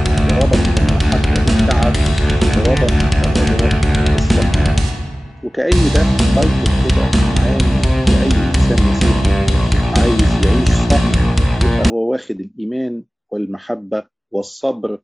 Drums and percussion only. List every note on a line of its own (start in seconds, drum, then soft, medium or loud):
0.05 kick medium
0.05 china medium
0.18 kick medium
0.29 kick medium
0.41 kick medium
0.53 kick medium
0.53 snare loud
0.53 china medium
0.65 kick medium
0.77 kick medium
0.89 kick medium
1.00 kick medium
1.00 china medium
1.12 kick medium
1.24 kick medium
1.36 kick medium
1.47 kick medium
1.47 snare loud
1.47 china medium
1.59 kick medium
1.71 kick medium
1.83 kick medium
1.94 kick medium
1.94 china medium
1.94 crash loud
2.06 kick medium
2.18 kick medium
2.30 kick medium
2.41 kick medium
2.41 snare loud
2.41 china medium
2.54 kick medium
2.65 kick medium
2.77 kick medium
2.89 kick loud
2.89 china medium
3.00 kick medium
3.12 kick medium
3.24 kick medium
3.35 kick medium
3.35 snare loud
3.35 china medium
3.47 kick medium
3.59 kick medium
3.71 kick medium
3.83 kick medium
3.83 china medium
3.95 kick medium
4.06 kick medium
4.18 kick medium
4.30 kick medium
4.30 snare loud
4.30 china medium
4.42 kick medium
4.54 kick medium
4.66 kick medium
4.78 kick loud
4.78 crash loud
5.72 kick loud
5.72 crash loud
5.72 crash medium
5.96 kick medium
5.96 crash medium
6.19 kick loud
6.19 snare loud
6.19 crash medium
6.42 kick medium
6.42 crash medium
6.66 kick loud
6.66 crash medium
6.90 kick loud
6.90 crash medium
7.13 kick loud
7.13 snare loud
7.13 crash medium
7.36 kick medium
7.36 crash medium
7.60 kick loud
7.60 crash medium
7.83 kick medium
7.83 crash medium
8.07 kick loud
8.07 snare loud
8.07 crash medium
8.31 kick medium
8.31 crash medium
8.54 kick loud
8.54 crash medium
8.78 kick medium
8.78 crash medium
9.01 kick loud
9.01 snare loud
9.01 crash medium
9.25 kick medium
9.25 crash medium
9.48 kick loud
9.48 crash medium
9.72 kick medium
9.72 crash medium
9.96 kick loud
9.96 snare loud
9.96 crash medium
10.19 kick loud
10.19 crash medium
10.43 kick loud
10.43 crash medium
10.67 kick medium
10.67 crash medium
10.90 kick loud
10.90 snare loud
10.90 crash medium
11.14 kick medium
11.14 crash medium
11.37 kick loud
11.37 crash medium
11.61 kick medium
11.61 crash medium
11.85 kick loud
11.85 snare loud
11.85 crash medium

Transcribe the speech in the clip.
وربط المحبة بالتعب وربط الرجاء بالصبر. وكأن ده تايتل كده عام لأي إنسان مسيحي عايز يعيش صح يبقى هو واخد الإيمان والمحبة والصبر